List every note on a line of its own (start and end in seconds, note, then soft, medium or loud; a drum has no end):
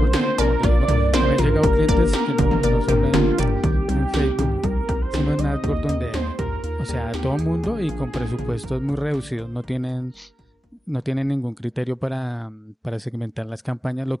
0.00 0.15 A#1 loud
0.00 0.10 A#3 loud
0.00 0.10 D4 loud
0.00 0.10 F4 medium
0.00 0.10 A#4 loud
0.00 0.13 C5 loud
0.13 0.31 D3 medium
0.13 0.35 A#3 medium
0.13 0.35 D4 medium
0.13 0.35 F4 medium
0.13 0.35 C5 medium
0.13 0.40 C5 loud
0.13 snare loud
0.13 closed hi-hat medium
0.38 0.56 A#1 loud
0.38 0.60 A#3 medium
0.38 0.60 D4 medium
0.38 0.60 F4 medium
0.38 0.60 A#4 medium
0.38 0.65 A#4 loud
0.38 0.56 D5 loud
0.38 closed hi-hat medium
0.38 cowbell medium
0.63 0.81 A#1 loud
0.63 0.85 A#3 medium
0.63 0.85 D4 medium
0.63 0.85 F4 medium
0.63 0.81 F4 medium
0.63 0.85 A#4 medium
0.63 1.13 D5 loud
0.63 kick loud
0.63 closed hi-hat medium
0.88 1.15 C2 loud
0.88 1.06 D3 medium
0.88 1.10 A#3 medium
0.88 1.10 D4 medium
0.88 1.10 F4 medium
0.88 1.10 A#4 medium
0.88 closed hi-hat medium
0.88 mid tom medium
1.13 1.31 A#1 loud
1.13 1.35 A#3 loud
1.13 1.35 D4 medium
1.13 1.35 F4 loud
1.13 1.35 A#4 loud
1.13 1.40 C5 loud
1.13 1.31 D5 loud
1.13 snare loud
1.13 closed hi-hat medium
1.38 1.56 A#1 loud
1.38 1.60 A#3 medium
1.38 1.60 D4 medium
1.38 1.56 F4 medium
1.38 1.60 F4 medium
1.38 1.60 A#4 medium
1.38 3.13 A#4 loud
1.38 closed hi-hat medium
1.38 mid tom loud
1.63 1.81 G1 loud
1.63 1.81 D3 medium
1.63 1.85 A#3 loud
1.63 1.85 D4 medium
1.63 1.85 G4 medium
1.63 1.85 A#4 loud
1.63 kick loud
1.63 closed hi-hat medium
1.88 2.15 G1 loud
1.88 2.10 A#3 loud
1.88 2.10 D4 medium
1.88 2.10 G4 medium
1.88 2.10 A#4 loud
1.88 2.06 D5 loud
1.88 kick medium
1.88 closed hi-hat medium
2.13 2.35 A#3 medium
2.13 2.35 D4 medium
2.13 2.35 G4 medium
2.13 2.31 G4 medium
2.13 2.35 A#4 loud
2.13 snare loud
2.13 closed hi-hat medium
2.38 2.56 G1 loud
2.38 2.56 D3 medium
2.38 2.60 A#3 loud
2.38 2.60 D4 medium
2.38 2.60 G4 medium
2.38 2.60 A#4 loud
2.38 kick medium
2.38 closed hi-hat medium
2.51 mid tom loud
2.63 2.81 G1 loud
2.63 2.85 A#3 loud
2.63 2.85 D4 medium
2.63 2.85 G4 medium
2.63 2.85 A#4 loud
2.63 2.81 D5 loud
2.63 closed hi-hat medium
2.88 3.06 G#1 medium
2.88 3.10 A#3 medium
2.88 3.10 D4 medium
2.88 3.10 G4 medium
2.88 3.06 G4 medium
2.88 3.10 A#4 loud
2.88 closed hi-hat medium
2.88 mid tom medium
3.13 3.31 G1 loud
3.13 3.31 D3 medium
3.13 3.35 A#3 loud
3.13 3.35 D4 loud
3.13 3.40 F4 loud
3.13 3.35 G4 loud
3.13 3.35 A#4 loud
3.13 snare loud
3.13 closed hi-hat medium
3.38 3.56 G1 loud
3.38 3.60 A#3 loud
3.38 3.60 D4 medium
3.38 3.60 G4 medium
3.38 4.65 G4 loud
3.38 3.60 A#4 loud
3.38 3.56 D5 loud
3.38 closed hi-hat medium
3.38 mid tom loud
3.64 3.81 C2 loud
3.64 3.81 D#3 medium
3.64 3.85 C4 medium
3.64 3.85 D#4 medium
3.64 3.85 G4 loud
3.64 kick loud
3.64 closed hi-hat medium
3.88 4.06 C2 loud
3.88 4.06 G3 medium
3.88 4.10 C4 loud
3.88 4.10 D#4 medium
3.88 4.10 G4 loud
3.88 closed hi-hat medium
4.13 4.31 C2 loud
4.13 4.35 C4 medium
4.13 4.35 D#4 medium
4.13 4.35 G4 loud
4.13 4.31 G4 medium
4.13 snare loud
4.13 closed hi-hat medium
4.39 4.56 C2 medium
4.39 4.56 D#3 medium
4.39 4.60 C4 medium
4.39 4.60 D#4 medium
4.39 4.60 G4 loud
4.39 closed hi-hat medium
4.39 mid tom loud
4.64 4.81 C2 loud
4.64 4.81 G3 medium
4.64 4.85 C4 medium
4.64 4.85 D#4 medium
4.64 4.85 G4 medium
4.64 5.03 A#4 loud
4.64 kick medium
4.64 closed hi-hat medium
4.88 5.06 C2 loud
4.88 5.10 C4 medium
4.88 5.10 D#4 medium
4.88 5.06 G4 medium
4.88 5.10 G4 medium
4.88 kick medium
4.88 closed hi-hat medium
5.02 5.41 C5 loud
5.13 5.31 C2 loud
5.13 5.31 D#3 medium
5.13 5.35 C4 loud
5.13 5.35 D#4 medium
5.13 5.35 G4 loud
5.13 snare loud
5.13 closed hi-hat medium
5.38 5.56 C2 loud
5.38 5.56 G3 medium
5.38 5.60 C4 medium
5.38 5.60 D#4 medium
5.38 5.60 G4 medium
5.38 6.15 D#5 loud
5.38 closed hi-hat medium
5.64 5.81 D#2 loud
5.64 5.85 A#3 medium
5.64 5.85 D#4 medium
5.64 5.81 G4 medium
5.64 5.85 G4 loud
5.64 kick loud
5.64 closed hi-hat medium
5.88 6.06 D#2 loud
5.88 6.10 A#3 loud
5.88 6.10 D#4 medium
5.88 6.10 G4 loud
5.88 closed hi-hat medium
6.13 6.31 D#2 loud
6.13 6.31 G3 medium
6.13 6.35 A#3 medium
6.13 6.35 D#4 medium
6.13 6.35 G4 medium
6.13 6.38 C5 loud
6.13 snare loud
6.13 closed hi-hat medium
6.39 6.56 D#2 loud
6.39 6.60 A#3 medium
6.39 6.60 D#4 medium
6.39 6.60 F4 medium
6.39 6.56 G4 medium
6.39 6.62 A#4 loud
6.39 kick medium
6.39 closed hi-hat medium
6.39 mid tom loud
6.64 6.81 D#2 loud
6.64 6.85 A#3 medium
6.64 6.85 D#4 medium
6.64 6.85 F4 medium
6.64 7.16 A#4 loud
6.64 closed hi-hat medium
6.89 7.06 D#2 loud
6.89 7.06 G3 medium
6.89 7.10 A#3 medium
6.89 7.10 D#4 medium
6.89 7.10 G4 medium
6.89 closed hi-hat medium
7.13 7.31 D#2 loud
7.13 7.35 A#3 loud
7.13 7.35 D#4 medium
7.13 7.31 G4 medium
7.13 7.35 G4 loud
7.13 7.40 G4 medium
7.13 snare loud
7.13 closed hi-hat medium
7.39 7.65 D#2 loud
7.39 7.60 A#3 medium
7.39 7.60 D#4 medium
7.39 7.60 G4 medium
7.39 8.65 G#4 loud
7.39 closed hi-hat medium
7.63 7.81 A#1 loud
7.63 7.81 D3 medium
7.63 7.85 A#3 medium
7.63 7.85 D4 medium
7.63 7.85 F4 loud
7.63 kick loud
7.63 closed hi-hat medium
7.89 8.06 A#1 loud
7.89 8.06 F3 medium
7.89 8.10 A#3 medium
7.89 8.10 D4 medium
7.89 8.10 F4 loud
7.89 closed hi-hat medium
8.14 8.31 A#1 loud
8.14 8.35 A#3 medium
8.14 8.35 D4 medium
8.14 8.31 F4 medium
8.14 8.35 F4 medium
8.14 snare loud
8.14 closed hi-hat medium
8.38 8.56 A#1 loud
8.38 8.56 D3 medium
8.38 8.60 A#3 medium
8.38 8.60 D4 medium
8.38 8.60 F4 loud
8.38 closed hi-hat medium
8.38 mid tom loud
8.64 8.81 A#1 loud
8.64 8.81 F3 medium
8.64 8.85 A#3 medium
8.64 8.85 D4 medium
8.64 8.85 F4 medium
8.64 8.90 A#4 loud
8.64 kick medium
8.64 closed hi-hat medium
8.89 9.06 A#1 medium
8.89 9.10 A#3 medium
8.89 9.10 D4 medium
8.89 9.06 F4 medium
8.89 9.10 F4 medium
8.89 9.38 D5 loud
8.89 kick medium
8.89 closed hi-hat medium
9.14 9.31 A#1 loud
9.14 9.31 D3 medium
9.14 9.35 A#3 loud
9.14 9.35 D4 medium
9.14 9.35 G4 loud
9.14 snare loud
9.14 closed hi-hat medium
9.39 9.56 A#1 medium
9.39 9.56 F3 medium
9.39 9.60 A#3 medium
9.39 9.60 D4 medium
9.39 9.60 F4 medium
9.39 9.65 C5 medium
9.39 closed hi-hat medium
9.64 9.81 G1 loud
9.64 9.85 A#3 medium
9.64 9.85 D4 medium
9.64 9.81 G4 medium
9.64 9.85 G4 loud
9.64 11.14 A#4 medium
9.64 kick loud
9.64 closed hi-hat medium
9.89 10.06 G1 loud
9.89 10.10 A#3 medium
9.89 10.10 D4 medium
9.89 10.10 G4 loud
9.89 closed hi-hat medium
10.13 10.31 G1 loud
10.13 10.31 G3 medium
10.13 10.35 A#3 medium
10.13 10.35 D4 medium
10.13 10.35 G4 medium
10.13 closed hi-hat medium
10.39 10.56 G1 medium
10.39 10.60 A#3 medium
10.39 10.60 D4 medium
10.39 10.60 F4 loud
10.39 10.56 G4 medium
10.39 kick medium
10.39 closed hi-hat medium
10.39 mid tom loud
10.64 10.81 G1 loud
10.64 10.85 A#3 medium
10.64 10.85 D4 medium
10.64 10.85 F4 loud
10.64 kick medium
10.64 closed hi-hat medium
10.64 high tom medium
10.76 high tom soft
10.89 11.06 G1 loud
10.89 11.06 G3 medium
10.89 11.10 A#3 medium
10.89 11.10 D4 medium
10.89 11.10 G4 loud
10.89 closed hi-hat medium
10.89 mid tom medium
11.01 mid tom medium
11.14 11.31 G1 loud
11.14 11.35 A#3 loud
11.14 11.35 D4 loud
11.14 11.35 G4 loud
11.14 11.31 G4 medium
11.14 closed hi-hat medium
11.14 mid tom medium
11.26 mid tom medium
11.39 11.56 G1 medium
11.39 11.60 A#3 medium
11.39 11.60 D4 medium
11.39 11.60 G4 medium
11.39 closed hi-hat medium
11.39 floor tom medium
11.51 floor tom medium